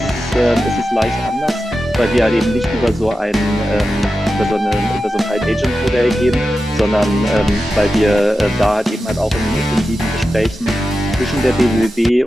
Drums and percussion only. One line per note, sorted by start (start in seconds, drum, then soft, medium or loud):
0.09 kick loud
0.09 crash loud
0.32 kick loud
0.56 snare medium
0.56 open hi-hat medium
1.02 kick loud
1.02 open hi-hat medium
1.48 snare loud
1.48 open hi-hat medium
1.94 kick loud
1.94 open hi-hat medium
2.18 kick loud
2.41 snare loud
2.41 open hi-hat medium
2.64 kick loud
2.87 kick medium
2.87 open hi-hat medium
3.33 snare loud
3.33 open hi-hat soft
3.80 kick loud
3.80 open hi-hat medium
4.03 kick loud
4.26 snare loud
4.26 open hi-hat medium
4.72 kick loud
4.72 open hi-hat medium
5.19 snare loud
5.19 open hi-hat medium
5.64 kick loud
5.64 open hi-hat medium
5.87 kick loud
6.10 snare loud
6.10 open hi-hat medium
6.33 kick loud
6.57 open hi-hat medium
6.79 kick loud
7.02 snare loud
7.02 open hi-hat medium
7.26 snare medium
7.37 floor tom medium
7.48 kick loud
7.48 crash loud
7.71 open hi-hat medium
7.94 snare loud
7.94 open hi-hat medium
8.17 open hi-hat medium
8.40 kick loud
8.40 open hi-hat medium
8.63 kick medium
8.63 open hi-hat medium
8.86 snare loud
8.86 open hi-hat medium
9.09 open hi-hat medium
9.31 kick loud
9.31 open hi-hat medium
9.54 open hi-hat medium
9.77 snare loud
9.77 open hi-hat medium
9.99 open hi-hat medium
10.22 kick loud
10.22 open hi-hat medium
10.45 kick medium
10.45 open hi-hat medium
10.68 snare loud
10.68 open hi-hat medium
10.91 open hi-hat medium
11.13 kick loud
11.13 open hi-hat medium
11.37 open hi-hat medium
11.59 snare loud
11.59 open hi-hat medium
11.82 open hi-hat medium
12.05 kick loud
12.05 open hi-hat medium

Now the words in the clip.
mhm. ist, es, äh, ist es leicht anders, weil wir halt eben nicht über so ein, ähm, über so, eine, über so ein Tight Agent Modell gehen, sondern ähm, weil wir äh, da halt eben halt auch in intensiven Gesprächen zwischen der BWB